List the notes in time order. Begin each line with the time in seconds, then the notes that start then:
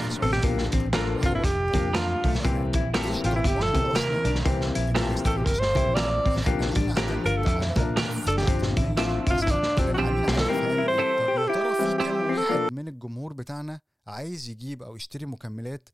Already playing: A#2 F3 A#3 D4 G4
0.22 A1 C4 A4, open hi-hat
0.32 G4, snare, high conga
0.42 A#1 F3 A#3 D4 G4, kick, closed hi-hat, muted conga
0.58 snare
0.72 A1 C4, kick, closed hi-hat, muted conga
0.93 F3 G3 A#3 D4 F4 A4 A#4, snare, closed hi-hat, high conga
1.23 G1 C4 F4, kick, closed hi-hat
1.35 E4
1.44 F1 G4, kick, closed hi-hat
1.73 F2 F3 A#3 D4 G4, kick, closed hi-hat, muted conga, low conga
1.93 G3 D4 F4 A#4, snare, closed hi-hat, high conga
2.24 B1 A3, kick, open hi-hat
2.35 snare, high conga
2.44 C2 E3 A#3 C4 G4, kick, closed hi-hat, muted conga
2.73 A#1 E4, kick, closed hi-hat, muted conga
2.93 E3 G3 A#3 C4 E4 G4 A4 A#4, snare, closed hi-hat, high conga
3.24 A1 F4 G4, closed hi-hat
3.36 E4
3.44 G1 E4 G4, kick, closed hi-hat
3.60 A4, snare
3.73 C3 E3 A#3 C4 G4, kick, closed hi-hat, muted conga, low conga
3.95 G3 C4 E4 A#4, snare, closed hi-hat, high conga
4.24 B1 D4, closed hi-hat
4.35 snare, high conga
4.45 C2 E3 A#3 C4 G4, kick, closed hi-hat
4.61 snare
4.75 A#1 E4, closed hi-hat, muted conga
4.94 E3 G3 A#3 C4 E4 F4 A4 A#4, snare, closed hi-hat, high conga
5.02 G4
5.25 A1 G4 A4, kick, closed hi-hat
5.37 G4
5.45 G1 A#4, kick, closed hi-hat
5.60 C5, snare
5.75 E3 A#3 C4 E4 G4, kick, closed hi-hat, muted conga, low conga
5.86 A#1
5.94 G3 C4 E4 A#4 D5, snare, closed hi-hat, high conga
6.25 A1 C4, kick, open hi-hat
6.36 snare, high conga
6.46 A#1 F3 A#3 D4 G4, kick, closed hi-hat, muted conga
6.61 snare
6.75 A1 D4, kick, closed hi-hat, muted conga
6.96 F3 A#3 C4 D4 G4 A#4, snare, closed hi-hat, high conga
7.02 D4
7.25 G1 F4 A#4, closed hi-hat
7.37 A4
7.46 F2 E4, kick, closed hi-hat
7.61 snare
7.76 A#2 F3 A#3 D4 A#4, kick, closed hi-hat, muted conga, low conga
7.96 A#3 D4 G4 A#4, snare, closed hi-hat, high conga
8.26 F#1 D4 A4, closed hi-hat
8.37 G4, snare, high conga
8.46 G1 F3 C4 D4 G4, kick, closed hi-hat, muted conga
8.62 snare
8.77 A1 E4, kick, closed hi-hat, muted conga
8.96 F3 C4 D4 E4 F4 G4 C5, snare, closed hi-hat, high conga
9.27 G1 E4 F4, kick, closed hi-hat
9.42 E4
9.47 D4, kick, closed hi-hat
9.63 snare
9.76 F1 F3 C4 D4 G4, kick, closed hi-hat, muted conga, low conga
9.87 A#1
9.94 F#4 G4
9.98 C4 F4 G4 C5, high conga
10.27 B1 C4, snare
10.37 A4, snare, high conga
10.48 D#3 G3 C4 G4 A#4
10.54 E3
10.78 E4
10.88 C5
10.98 C4 E4 G4 A4 C5
11.28 G4
11.38 A4
11.47 E4 G4
11.78 E3 G3 C4 E4
11.98 C4 E4 G4 C5
12.29 C4
12.37 A4
12.49 F3 A#3 D4 D5